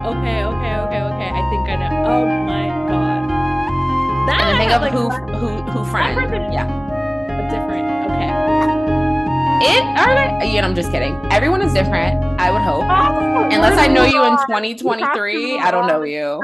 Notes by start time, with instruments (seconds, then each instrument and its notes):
Already playing: harp G#3 C4 F4 G#4
0.12 upright bass C2, harp F4
0.32 harp C4
0.52 upright bass F1, harp G#4
0.71 harp G#3
0.91 upright bass F1
1.11 harp C4
1.30 upright bass C2, flute A#5
1.70 upright bass F1, harp G#4, flute G#5
1.90 harp D#4
2.09 upright bass C2, harp G#4, flute G5
2.30 harp C4
2.48 upright bass F1, harp F4, flute F5
2.69 harp D#4
2.88 upright bass C2, harp G#4, flute G#5
3.09 harp C4
3.28 upright bass F1, harp F4, flute G#5
3.68 upright bass F1, flute C6
3.89 harp C4
4.09 upright bass C2, harp G#4
4.48 upright bass F1, harp G#3
4.68 harp G#4
4.87 upright bass C2, harp C4
5.28 upright bass F1, harp G#4
5.48 harp C4
5.67 upright bass C2, harp F4
5.88 harp C4
6.08 upright bass F1, harp G#4
6.28 harp G#3
6.48 upright bass F1
6.68 harp C#4
6.88 upright bass G#1, flute D#5
7.29 upright bass F1, harp G#4, flute F5
7.49 harp D#4
7.68 upright bass G#1, harp G#4, flute F5
7.89 harp C#4
8.08 upright bass F1, harp F4, flute F5
8.28 harp D#4, flute G#5
8.47 upright bass G#1, harp G#4, flute A#5
8.67 harp D#4, flute A#5
8.87 upright bass F1, harp G#4, flute G#5
9.26 upright bass F1, flute A#5
9.46 harp C#4
9.66 upright bass G#1, harp G#4
9.87 flute G#5
10.05 upright bass F1, harp G#3
10.25 harp G#4
10.45 upright bass G#1, harp C#4
10.84 upright bass F1, harp G#4
11.04 harp C#4
11.23 upright bass G#1, harp G#4
11.43 harp C#4
11.63 upright bass F1, harp G#4
11.82 harp G#3
12.03 upright bass F1
12.21 harp C#4
12.41 upright bass G#1, flute A#5
12.81 upright bass F1, harp G#4, flute G#5
13.01 harp D#4
13.20 upright bass G#1, harp G#4, flute G5
13.40 harp C#4
13.59 upright bass F1, harp F4, flute F5
13.79 harp D#4
13.99 upright bass G#1, harp G#4, flute G#5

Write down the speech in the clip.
Okay, okay, okay, okay. I think I know. Oh my god. That and think of like, who who who friend. Yeah. A different okay. It are they yeah, I'm just kidding. Everyone is different, I would hope. Oh, Unless I know you in 2023, I don't know you.